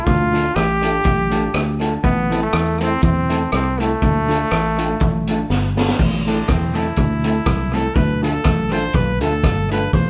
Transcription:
0.06 D2 F4, kick, closed hi-hat
0.32 A3 D4 F4 A4, closed hi-hat
0.56 A1 G4, cross-stick, closed hi-hat
0.82 A3 D4 F4 A4, closed hi-hat
1.04 A1, kick, closed hi-hat
1.30 A3 D4 F4 A4, closed hi-hat
1.54 D2, cross-stick, closed hi-hat
1.80 A3 D4 F4 A4, closed hi-hat
2.04 A1 B3, kick, closed hi-hat
2.30 A3 C4 E4 A4, closed hi-hat
2.43 A3
2.53 E2, cross-stick, closed hi-hat
2.80 A3 C4 E4 A4, closed hi-hat
3.01 E2 C4, kick, closed hi-hat
3.29 A3 C4 E4 A4, closed hi-hat
3.52 C2 C4, cross-stick, closed hi-hat
3.79 A3 C4 E4 A4, closed hi-hat
4.02 D2, kick, closed hi-hat
4.28 A3 D4 F4 A4, closed hi-hat
4.51 A1, cross-stick, closed hi-hat
4.78 A3 D4 F4 A4, closed hi-hat
5.00 A1, kick, closed hi-hat
5.27 A3 D4 F4 A4, closed hi-hat
5.50 G1, snare
5.77 A3 D4 F4 A4, snare
5.88 snare
5.99 A1, kick, crash
6.26 A3 C4 D4 E4 A4, closed hi-hat
6.48 E2 C4, kick, cross-stick, closed hi-hat
6.74 A3 C4 E4 A4, closed hi-hat
6.78 E4
6.96 D2, kick, closed hi-hat
7.24 A3 C4 E4 A4, closed hi-hat
7.46 C2, kick, cross-stick, closed hi-hat
7.73 A3 C4 E4 A4, closed hi-hat
7.95 D2 B4, kick, closed hi-hat
8.22 A3 D4 F4 A4, closed hi-hat
8.44 A1, kick, cross-stick, closed hi-hat
8.71 A3 D4 F4 A4 C5, closed hi-hat
8.93 B1 B4, kick, closed hi-hat
9.21 D2 A3 D4 F4 A4, closed hi-hat
9.43 G1, kick, cross-stick, closed hi-hat
9.71 A3 D4 F4 A4 B4, closed hi-hat
9.93 A1 C5, kick, closed hi-hat

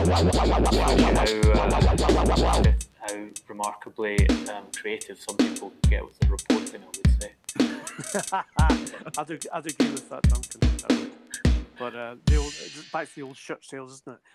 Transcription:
Already playing: F2
0.05 closed hi-hat
0.16 shekere
0.33 A#1, closed hi-hat, shekere
0.44 shekere
0.66 closed hi-hat
0.71 G#1, shekere
0.88 closed hi-hat, shekere
0.98 G#1, snare, shekere
1.15 cross-stick, closed hi-hat
1.27 shekere
1.43 kick, closed hi-hat, shekere
1.54 G#1, shekere
1.70 closed hi-hat
1.81 F2, kick, shekere
1.98 A#1, closed hi-hat, shekere
2.09 snare, shekere
2.26 closed hi-hat
2.36 A#1, shekere
2.53 closed hi-hat, shekere
2.64 kick
2.81 closed hi-hat
3.08 closed hi-hat
3.36 closed hi-hat
3.64 closed hi-hat
4.18 kick, closed hi-hat
4.29 snare
4.46 closed hi-hat
4.74 closed hi-hat
5.01 closed hi-hat
5.29 closed hi-hat
5.39 snare
5.56 closed hi-hat
5.84 kick, closed hi-hat
6.22 kick
6.39 closed hi-hat
6.50 snare
6.67 closed hi-hat
6.94 closed hi-hat
7.05 kick
7.21 closed hi-hat
7.49 closed hi-hat
7.60 snare
7.87 closed hi-hat
8.04 closed hi-hat
8.07 closed hi-hat
8.09 closed hi-hat
8.12 closed hi-hat
8.15 closed hi-hat
8.19 closed hi-hat
8.23 closed hi-hat
8.27 closed hi-hat
8.59 kick, closed hi-hat
8.70 snare
8.87 closed hi-hat
9.14 closed hi-hat
9.42 closed hi-hat
9.69 closed hi-hat
9.80 snare
9.97 closed hi-hat
10.24 kick, closed hi-hat
10.30 closed hi-hat
10.35 closed hi-hat
10.43 closed hi-hat
10.51 closed hi-hat
10.62 kick, snare
10.79 closed hi-hat
10.90 snare
11.34 closed hi-hat
11.45 kick, snare
12.27 kick, crash

